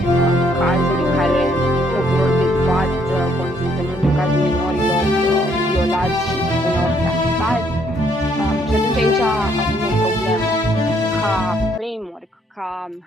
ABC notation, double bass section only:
X:1
M:4/4
L:1/16
Q:1/4=122
K:Fmix
V:1 name="Double bass section" clef=bass
F,,,4 F,,,4 F,,,4 F,,,4 | F,,,4 F,,,4 F,,,4 F,,,4 | [K:Dm] D,, z D,, z D,, z D,, z D,, z D,, z D,, z D,, z | E,,, z E,,, z E,,, z E,,, z E,,, z E,,, z E,,, z E,,, z |
D,, z D,, z D,, z D,, z D,, z D,, z D,, z D,, z | A,,, z A,,, z A,,, z A,,, z A,,, z A,,, z A,,, z A,,, z |]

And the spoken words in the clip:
um, cazuri în care procurori dezbat uh, consimțământul în cazul minorilor uh, violați și uneori traficați. Um, și atunci aici avem o problemă. Ca framework, ca,